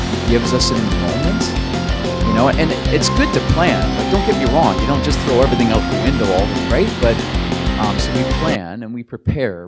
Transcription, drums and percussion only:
0.13 snare
0.28 kick, crash
0.45 snare
0.60 kick, crash
0.76 snare
0.91 kick, crash
1.08 snare
1.23 kick, crash
1.41 snare
1.56 kick, crash
1.74 snare
1.89 kick, crash
2.05 snare
2.21 kick, crash
2.38 snare
2.53 kick, crash
2.70 snare
2.85 kick, crash
3.01 snare
3.16 kick, crash
3.33 snare
3.49 kick, crash
3.67 snare
3.82 kick, crash
3.99 snare
4.14 kick, crash
4.32 snare
4.46 kick, crash
4.63 snare
4.79 kick, snare
4.95 floor tom
5.11 kick, splash, crash
5.28 snare
5.42 kick, crash
5.60 snare
5.74 kick, crash
5.92 snare
6.07 kick, crash
6.24 snare
6.39 kick, crash
6.56 snare
6.70 kick, crash
6.88 snare
7.03 kick, crash
7.19 snare
7.34 kick, crash
7.52 snare
7.66 kick, crash
7.83 snare
7.99 kick, crash
8.15 snare
8.31 kick, crash
8.48 snare

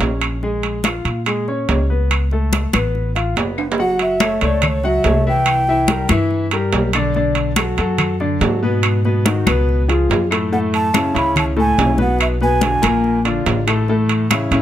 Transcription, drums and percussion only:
0.01 high conga, high timbale, low timbale
0.21 high timbale, claves
0.43 high conga
0.63 high conga, high timbale
0.84 high conga, high timbale, low timbale, claves
1.05 high conga, high timbale
1.26 high conga, high timbale, claves
1.48 high conga
1.69 high conga, high timbale, low timbale
2.11 high conga, high timbale, claves
2.31 high conga
2.53 high conga, high timbale, low timbale
2.73 high conga, high timbale, claves
2.95 high conga
3.16 high conga, high timbale
3.36 high conga, high timbale, low timbale
3.58 high timbale, claves
3.72 low timbale
3.78 high conga
3.99 high conga, high timbale
4.20 high conga, high timbale, low timbale, claves
4.41 high conga, high timbale
4.62 high conga, low conga, high timbale, claves
4.83 high conga
5.04 high conga, high timbale, low timbale
5.46 high conga, high timbale, claves
5.67 high conga
5.88 high conga, high timbale, low timbale
6.09 high conga, high timbale, claves
6.31 high conga
6.51 high conga, high timbale
6.73 high conga, high timbale, low timbale
6.93 high timbale, claves
7.14 high conga
7.35 high conga, high timbale
7.56 high conga, high timbale, low timbale, claves
7.77 high conga, high timbale
7.98 high conga, low conga, high timbale, claves
8.20 high conga
8.41 high conga, high timbale, low timbale
8.83 high conga, high timbale, claves
9.05 high conga
9.26 high conga, high timbale, low timbale
9.47 high conga, high timbale, claves
9.69 high conga
9.89 high conga, high timbale
10.11 high conga, high timbale, low timbale
10.31 high timbale, claves
10.53 high conga
10.74 high conga, high timbale
10.94 high conga, high timbale, low timbale, claves
11.16 high conga, high timbale
11.36 high conga, low conga, high timbale, claves
11.56 high conga
11.78 high conga, high timbale, low timbale
11.98 high conga
12.19 high conga, high timbale, claves
12.41 high conga
12.61 high conga, high timbale, low timbale
12.83 high conga, high timbale, claves
13.04 high conga
13.25 high conga, high timbale
13.46 high conga, high timbale, low timbale
13.68 high timbale, claves
13.88 high conga
14.09 high conga, high timbale
14.31 high conga, high timbale, low timbale, claves
14.52 high conga, high timbale

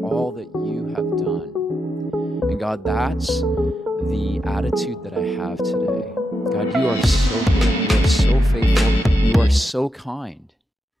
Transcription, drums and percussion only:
7.04 kick, crash
7.47 kick
7.61 snare
7.90 snare, clap
8.04 kick
8.77 cross-stick, snare, clap
9.05 kick
9.34 kick

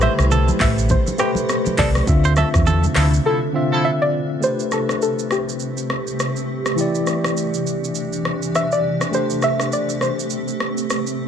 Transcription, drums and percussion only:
0.01 cross-stick, high conga, shaker
0.19 cross-stick, shaker
0.31 low conga, shaker
0.48 high conga, shaker
0.60 kick, cross-stick, clap, open hi-hat
0.78 shaker
0.89 kick, low conga, shaker
1.07 high conga, shaker
1.19 cross-stick, shaker
1.35 high conga, shaker
1.49 cross-stick, shaker
1.66 high conga, shaker
1.78 kick, clap, open hi-hat, low conga
1.95 cross-stick, high conga, shaker
2.08 kick, shaker
2.24 shaker
2.36 cross-stick, high conga, shaker
2.54 kick, cross-stick, shaker
2.67 low conga, shaker
2.84 high conga, shaker
2.95 cross-stick, clap, open hi-hat, shaker
3.14 shaker
4.43 shaker
4.60 shaker
4.72 cross-stick, shaker
4.89 cross-stick, shaker
5.02 shaker
5.19 shaker
5.31 cross-stick, shaker
5.49 shaker
5.60 shaker
5.77 shaker
5.90 cross-stick
6.07 shaker
6.20 cross-stick, shaker
6.36 shaker
6.66 cross-stick, shaker
6.78 shaker
6.95 shaker
7.07 cross-stick, shaker
7.24 cross-stick, shaker
7.37 shaker
7.54 shaker
7.67 shaker
7.84 shaker
7.95 shaker
8.13 shaker
8.25 cross-stick
8.43 shaker
8.55 cross-stick, shaker
8.72 shaker
9.01 cross-stick, shaker
9.13 shaker
9.30 shaker
9.42 cross-stick, shaker
9.60 cross-stick, shaker
9.72 shaker
9.89 shaker
10.01 cross-stick, shaker
10.20 shaker
10.30 shaker
10.48 shaker
10.60 cross-stick
10.78 shaker
10.90 cross-stick, shaker
11.07 shaker

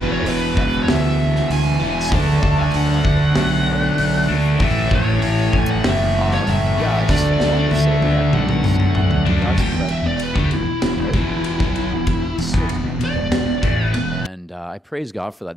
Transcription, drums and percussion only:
0.26 open hi-hat
0.57 kick
0.88 snare, open hi-hat
1.36 snare
1.50 open hi-hat
2.12 kick, open hi-hat
2.43 kick
2.74 open hi-hat
3.05 kick
3.35 snare, open hi-hat
3.98 open hi-hat
4.60 kick, open hi-hat
4.91 kick
5.22 open hi-hat
5.53 kick
5.84 snare, open hi-hat
6.31 snare
6.47 open hi-hat
7.09 kick, snare
7.40 snare
7.71 high tom
8.02 high tom
8.33 mid tom
8.49 mid tom
8.64 mid tom
8.80 mid tom
8.95 mid tom
9.11 floor tom
9.27 floor tom
9.42 floor tom
9.58 kick, crash
9.89 ride
10.20 ride
10.36 kick
10.51 ride
10.82 snare, ride
11.13 kick, ride
11.44 ride
11.60 kick
11.76 ride
12.07 kick, ride
12.38 ride
12.54 kick
12.69 ride
13.01 ride
13.32 snare, ride
13.63 kick, ride
13.94 ride

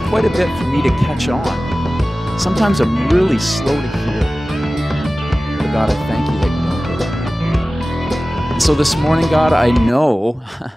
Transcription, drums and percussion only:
0.05 floor tom, tambourine
0.19 floor tom
0.34 snare, tambourine
0.47 floor tom
0.60 floor tom, tambourine
0.88 kick, floor tom, tambourine
1.16 tambourine
1.44 snare, tambourine
1.71 floor tom
1.85 mid tom
1.99 kick, floor tom, tambourine
2.27 floor tom, tambourine
2.41 floor tom
2.55 snare, tambourine
2.69 floor tom
2.83 floor tom, tambourine
3.10 kick, floor tom, tambourine
3.38 tambourine
3.66 snare, tambourine
3.94 floor tom
4.08 mid tom
4.21 kick, floor tom, tambourine
4.49 floor tom, tambourine
4.63 floor tom
4.77 tambourine
4.90 floor tom, mid tom
5.04 floor tom, tambourine
5.32 kick, floor tom
5.60 floor tom, mid tom, tambourine
5.88 kick, snare, tambourine
6.01 floor tom
6.15 floor tom
6.28 mid tom
6.42 kick, floor tom, tambourine
6.70 floor tom, tambourine
6.84 floor tom
6.99 snare, tambourine
7.13 floor tom
7.27 floor tom, tambourine
7.54 kick, floor tom, tambourine
7.82 tambourine
8.10 snare, tambourine
8.37 floor tom
8.51 mid tom
8.64 kick, floor tom, tambourine
8.92 floor tom, tambourine
9.06 floor tom
9.22 snare, tambourine
9.34 floor tom
9.48 floor tom, tambourine
9.76 kick, floor tom, tambourine

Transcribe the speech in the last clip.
quite a bit for me to catch on. Sometimes I'm really slow to hear. But God, I thank you that you don't give up. And so this morning, God, I know